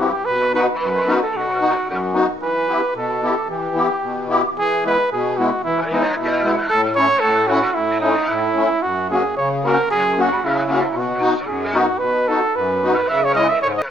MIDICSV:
0, 0, Header, 1, 3, 480
1, 0, Start_track
1, 0, Key_signature, 1, "minor"
1, 0, Tempo, 537153
1, 244, Time_signature, 2, 2, 24, 8
1, 4081, Key_signature, 4, "major"
1, 4561, Tempo, 531915
1, 12425, End_track
2, 0, Start_track
2, 0, Title_t, "Trumpet"
2, 0, Program_c, 0, 56
2, 0, Note_on_c, 0, 66, 75
2, 91, Note_off_c, 0, 66, 0
2, 106, Note_on_c, 0, 67, 81
2, 228, Note_on_c, 0, 71, 94
2, 241, Note_off_c, 0, 67, 0
2, 483, Note_off_c, 0, 71, 0
2, 491, Note_on_c, 0, 71, 79
2, 598, Note_off_c, 0, 71, 0
2, 722, Note_on_c, 0, 71, 85
2, 1062, Note_off_c, 0, 71, 0
2, 1089, Note_on_c, 0, 69, 82
2, 1221, Note_on_c, 0, 66, 92
2, 1234, Note_off_c, 0, 69, 0
2, 1691, Note_off_c, 0, 66, 0
2, 1704, Note_on_c, 0, 66, 70
2, 2028, Note_off_c, 0, 66, 0
2, 2169, Note_on_c, 0, 71, 93
2, 2609, Note_off_c, 0, 71, 0
2, 2653, Note_on_c, 0, 69, 76
2, 3092, Note_off_c, 0, 69, 0
2, 3135, Note_on_c, 0, 67, 78
2, 3818, Note_off_c, 0, 67, 0
2, 4099, Note_on_c, 0, 68, 107
2, 4319, Note_off_c, 0, 68, 0
2, 4346, Note_on_c, 0, 71, 97
2, 4556, Note_off_c, 0, 71, 0
2, 4581, Note_on_c, 0, 68, 86
2, 4804, Note_on_c, 0, 66, 79
2, 4818, Note_off_c, 0, 68, 0
2, 5036, Note_off_c, 0, 66, 0
2, 5041, Note_on_c, 0, 64, 97
2, 5211, Note_off_c, 0, 64, 0
2, 5217, Note_on_c, 0, 64, 61
2, 5294, Note_on_c, 0, 63, 93
2, 5307, Note_off_c, 0, 64, 0
2, 5507, Note_off_c, 0, 63, 0
2, 5513, Note_on_c, 0, 64, 76
2, 5960, Note_off_c, 0, 64, 0
2, 5994, Note_on_c, 0, 69, 107
2, 6104, Note_off_c, 0, 69, 0
2, 6233, Note_on_c, 0, 73, 109
2, 6452, Note_on_c, 0, 69, 102
2, 6465, Note_off_c, 0, 73, 0
2, 6700, Note_on_c, 0, 66, 90
2, 6714, Note_off_c, 0, 69, 0
2, 6943, Note_on_c, 0, 64, 90
2, 6957, Note_off_c, 0, 66, 0
2, 7174, Note_off_c, 0, 64, 0
2, 7180, Note_on_c, 0, 63, 88
2, 7433, Note_on_c, 0, 64, 85
2, 7447, Note_off_c, 0, 63, 0
2, 7919, Note_on_c, 0, 66, 92
2, 7933, Note_off_c, 0, 64, 0
2, 8169, Note_off_c, 0, 66, 0
2, 8173, Note_on_c, 0, 68, 84
2, 8393, Note_off_c, 0, 68, 0
2, 8408, Note_on_c, 0, 73, 81
2, 8519, Note_off_c, 0, 73, 0
2, 8674, Note_on_c, 0, 70, 90
2, 8883, Note_off_c, 0, 70, 0
2, 8895, Note_on_c, 0, 68, 103
2, 9169, Note_on_c, 0, 66, 86
2, 9183, Note_off_c, 0, 68, 0
2, 9382, Note_on_c, 0, 64, 73
2, 9396, Note_off_c, 0, 66, 0
2, 9867, Note_on_c, 0, 66, 89
2, 9880, Note_off_c, 0, 64, 0
2, 10097, Note_off_c, 0, 66, 0
2, 10308, Note_on_c, 0, 68, 72
2, 10556, Note_on_c, 0, 66, 81
2, 10570, Note_off_c, 0, 68, 0
2, 10770, Note_on_c, 0, 71, 94
2, 10783, Note_off_c, 0, 66, 0
2, 11037, Note_on_c, 0, 69, 94
2, 11051, Note_off_c, 0, 71, 0
2, 11290, Note_on_c, 0, 71, 81
2, 11303, Note_off_c, 0, 69, 0
2, 11767, Note_on_c, 0, 76, 91
2, 11781, Note_off_c, 0, 71, 0
2, 11906, Note_on_c, 0, 73, 97
2, 11919, Note_off_c, 0, 76, 0
2, 12000, Note_off_c, 0, 73, 0
2, 12005, Note_on_c, 0, 75, 99
2, 12130, Note_on_c, 0, 76, 86
2, 12143, Note_off_c, 0, 75, 0
2, 12238, Note_off_c, 0, 76, 0
2, 12244, Note_on_c, 0, 73, 90
2, 12298, Note_off_c, 0, 73, 0
2, 12383, Note_on_c, 0, 75, 87
2, 12425, Note_off_c, 0, 75, 0
2, 12425, End_track
3, 0, Start_track
3, 0, Title_t, "Accordion"
3, 0, Program_c, 1, 21
3, 0, Note_on_c, 1, 43, 69
3, 0, Note_on_c, 1, 60, 52
3, 0, Note_on_c, 1, 64, 42
3, 0, Note_on_c, 1, 67, 55
3, 105, Note_off_c, 1, 60, 0
3, 108, Note_off_c, 1, 64, 0
3, 109, Note_off_c, 1, 67, 0
3, 114, Note_off_c, 1, 43, 0
3, 245, Note_on_c, 1, 47, 62
3, 483, Note_on_c, 1, 59, 53
3, 483, Note_on_c, 1, 63, 46
3, 490, Note_on_c, 1, 66, 65
3, 594, Note_off_c, 1, 59, 0
3, 594, Note_off_c, 1, 63, 0
3, 597, Note_off_c, 1, 66, 0
3, 606, Note_off_c, 1, 47, 0
3, 719, Note_on_c, 1, 42, 77
3, 959, Note_on_c, 1, 59, 58
3, 964, Note_on_c, 1, 66, 66
3, 966, Note_on_c, 1, 63, 51
3, 1072, Note_off_c, 1, 59, 0
3, 1074, Note_off_c, 1, 66, 0
3, 1075, Note_off_c, 1, 63, 0
3, 1082, Note_off_c, 1, 42, 0
3, 1197, Note_on_c, 1, 47, 58
3, 1441, Note_on_c, 1, 63, 52
3, 1443, Note_on_c, 1, 59, 52
3, 1449, Note_on_c, 1, 66, 62
3, 1551, Note_off_c, 1, 63, 0
3, 1552, Note_off_c, 1, 59, 0
3, 1555, Note_off_c, 1, 66, 0
3, 1559, Note_off_c, 1, 47, 0
3, 1674, Note_on_c, 1, 42, 78
3, 1909, Note_on_c, 1, 59, 65
3, 1913, Note_on_c, 1, 63, 52
3, 1917, Note_on_c, 1, 66, 59
3, 2022, Note_off_c, 1, 59, 0
3, 2024, Note_off_c, 1, 63, 0
3, 2026, Note_off_c, 1, 66, 0
3, 2034, Note_off_c, 1, 42, 0
3, 2141, Note_on_c, 1, 52, 59
3, 2401, Note_on_c, 1, 59, 62
3, 2401, Note_on_c, 1, 64, 47
3, 2406, Note_on_c, 1, 67, 58
3, 2506, Note_off_c, 1, 52, 0
3, 2507, Note_off_c, 1, 59, 0
3, 2507, Note_off_c, 1, 64, 0
3, 2509, Note_off_c, 1, 67, 0
3, 2633, Note_on_c, 1, 47, 72
3, 2885, Note_on_c, 1, 59, 57
3, 2888, Note_on_c, 1, 64, 53
3, 2894, Note_on_c, 1, 67, 65
3, 2989, Note_off_c, 1, 59, 0
3, 2990, Note_off_c, 1, 64, 0
3, 2994, Note_off_c, 1, 47, 0
3, 2994, Note_off_c, 1, 67, 0
3, 3115, Note_on_c, 1, 52, 59
3, 3353, Note_on_c, 1, 64, 51
3, 3355, Note_on_c, 1, 59, 53
3, 3364, Note_on_c, 1, 67, 64
3, 3464, Note_off_c, 1, 64, 0
3, 3465, Note_off_c, 1, 59, 0
3, 3469, Note_off_c, 1, 67, 0
3, 3476, Note_off_c, 1, 52, 0
3, 3590, Note_on_c, 1, 47, 62
3, 3836, Note_on_c, 1, 64, 63
3, 3837, Note_on_c, 1, 59, 67
3, 3839, Note_on_c, 1, 67, 76
3, 3947, Note_off_c, 1, 59, 0
3, 3947, Note_off_c, 1, 64, 0
3, 3948, Note_off_c, 1, 67, 0
3, 3955, Note_off_c, 1, 47, 0
3, 4084, Note_on_c, 1, 52, 62
3, 4334, Note_on_c, 1, 56, 61
3, 4334, Note_on_c, 1, 59, 56
3, 4342, Note_on_c, 1, 64, 57
3, 4436, Note_off_c, 1, 56, 0
3, 4436, Note_off_c, 1, 59, 0
3, 4440, Note_off_c, 1, 64, 0
3, 4442, Note_off_c, 1, 52, 0
3, 4569, Note_on_c, 1, 47, 81
3, 4820, Note_on_c, 1, 59, 52
3, 4821, Note_on_c, 1, 56, 64
3, 4824, Note_on_c, 1, 64, 66
3, 4920, Note_off_c, 1, 56, 0
3, 4920, Note_off_c, 1, 59, 0
3, 4922, Note_off_c, 1, 64, 0
3, 4926, Note_off_c, 1, 47, 0
3, 5061, Note_on_c, 1, 52, 65
3, 5293, Note_on_c, 1, 56, 50
3, 5297, Note_on_c, 1, 64, 66
3, 5302, Note_on_c, 1, 59, 66
3, 5395, Note_off_c, 1, 56, 0
3, 5397, Note_off_c, 1, 64, 0
3, 5399, Note_off_c, 1, 59, 0
3, 5409, Note_off_c, 1, 52, 0
3, 5529, Note_on_c, 1, 47, 76
3, 5760, Note_on_c, 1, 56, 67
3, 5762, Note_on_c, 1, 59, 55
3, 5768, Note_on_c, 1, 64, 64
3, 5867, Note_off_c, 1, 56, 0
3, 5868, Note_off_c, 1, 59, 0
3, 5871, Note_off_c, 1, 64, 0
3, 5882, Note_off_c, 1, 47, 0
3, 6007, Note_on_c, 1, 45, 76
3, 6232, Note_on_c, 1, 57, 57
3, 6238, Note_on_c, 1, 64, 65
3, 6240, Note_on_c, 1, 61, 62
3, 6341, Note_off_c, 1, 57, 0
3, 6344, Note_off_c, 1, 64, 0
3, 6345, Note_off_c, 1, 61, 0
3, 6359, Note_off_c, 1, 45, 0
3, 6462, Note_on_c, 1, 45, 80
3, 6701, Note_on_c, 1, 57, 66
3, 6708, Note_on_c, 1, 61, 63
3, 6708, Note_on_c, 1, 64, 61
3, 6815, Note_off_c, 1, 57, 0
3, 6819, Note_off_c, 1, 61, 0
3, 6819, Note_off_c, 1, 64, 0
3, 6826, Note_off_c, 1, 45, 0
3, 6937, Note_on_c, 1, 45, 52
3, 7188, Note_on_c, 1, 57, 52
3, 7190, Note_on_c, 1, 61, 64
3, 7197, Note_on_c, 1, 64, 64
3, 7301, Note_off_c, 1, 57, 0
3, 7302, Note_off_c, 1, 61, 0
3, 7305, Note_off_c, 1, 64, 0
3, 7306, Note_off_c, 1, 45, 0
3, 7434, Note_on_c, 1, 45, 73
3, 7676, Note_on_c, 1, 57, 65
3, 7679, Note_on_c, 1, 61, 59
3, 7687, Note_on_c, 1, 64, 64
3, 7789, Note_off_c, 1, 57, 0
3, 7790, Note_off_c, 1, 61, 0
3, 7794, Note_off_c, 1, 64, 0
3, 7800, Note_off_c, 1, 45, 0
3, 7929, Note_on_c, 1, 42, 62
3, 8178, Note_on_c, 1, 61, 55
3, 8179, Note_on_c, 1, 58, 57
3, 8184, Note_on_c, 1, 66, 54
3, 8282, Note_off_c, 1, 61, 0
3, 8283, Note_off_c, 1, 58, 0
3, 8285, Note_off_c, 1, 66, 0
3, 8289, Note_off_c, 1, 42, 0
3, 8407, Note_on_c, 1, 49, 76
3, 8656, Note_on_c, 1, 58, 61
3, 8663, Note_on_c, 1, 61, 61
3, 8666, Note_on_c, 1, 66, 59
3, 8761, Note_off_c, 1, 58, 0
3, 8765, Note_off_c, 1, 61, 0
3, 8766, Note_off_c, 1, 66, 0
3, 8768, Note_off_c, 1, 49, 0
3, 8889, Note_on_c, 1, 42, 62
3, 9137, Note_on_c, 1, 58, 55
3, 9143, Note_on_c, 1, 61, 62
3, 9146, Note_on_c, 1, 66, 66
3, 9240, Note_off_c, 1, 58, 0
3, 9243, Note_off_c, 1, 61, 0
3, 9244, Note_off_c, 1, 66, 0
3, 9246, Note_off_c, 1, 42, 0
3, 9360, Note_on_c, 1, 49, 76
3, 9596, Note_on_c, 1, 58, 58
3, 9597, Note_on_c, 1, 61, 48
3, 9609, Note_on_c, 1, 66, 64
3, 9707, Note_off_c, 1, 58, 0
3, 9708, Note_off_c, 1, 61, 0
3, 9713, Note_off_c, 1, 66, 0
3, 9718, Note_off_c, 1, 49, 0
3, 9823, Note_on_c, 1, 47, 71
3, 10071, Note_on_c, 1, 63, 59
3, 10072, Note_on_c, 1, 59, 61
3, 10079, Note_on_c, 1, 66, 74
3, 10183, Note_off_c, 1, 59, 0
3, 10183, Note_off_c, 1, 63, 0
3, 10187, Note_off_c, 1, 66, 0
3, 10188, Note_off_c, 1, 47, 0
3, 10310, Note_on_c, 1, 42, 80
3, 10541, Note_on_c, 1, 59, 59
3, 10547, Note_on_c, 1, 63, 56
3, 10553, Note_on_c, 1, 66, 74
3, 10657, Note_off_c, 1, 59, 0
3, 10659, Note_off_c, 1, 63, 0
3, 10662, Note_off_c, 1, 66, 0
3, 10671, Note_off_c, 1, 42, 0
3, 10789, Note_on_c, 1, 47, 66
3, 11040, Note_on_c, 1, 59, 49
3, 11045, Note_on_c, 1, 63, 58
3, 11051, Note_on_c, 1, 66, 59
3, 11145, Note_off_c, 1, 59, 0
3, 11148, Note_off_c, 1, 63, 0
3, 11149, Note_off_c, 1, 47, 0
3, 11151, Note_off_c, 1, 66, 0
3, 11289, Note_on_c, 1, 42, 77
3, 11535, Note_on_c, 1, 59, 57
3, 11539, Note_on_c, 1, 63, 47
3, 11542, Note_on_c, 1, 66, 61
3, 11636, Note_off_c, 1, 59, 0
3, 11638, Note_off_c, 1, 63, 0
3, 11639, Note_off_c, 1, 66, 0
3, 11645, Note_off_c, 1, 42, 0
3, 11774, Note_on_c, 1, 49, 62
3, 12004, Note_on_c, 1, 56, 59
3, 12011, Note_on_c, 1, 61, 44
3, 12012, Note_on_c, 1, 64, 64
3, 12111, Note_off_c, 1, 56, 0
3, 12115, Note_off_c, 1, 61, 0
3, 12115, Note_off_c, 1, 64, 0
3, 12128, Note_off_c, 1, 49, 0
3, 12257, Note_on_c, 1, 44, 72
3, 12425, Note_off_c, 1, 44, 0
3, 12425, End_track
0, 0, End_of_file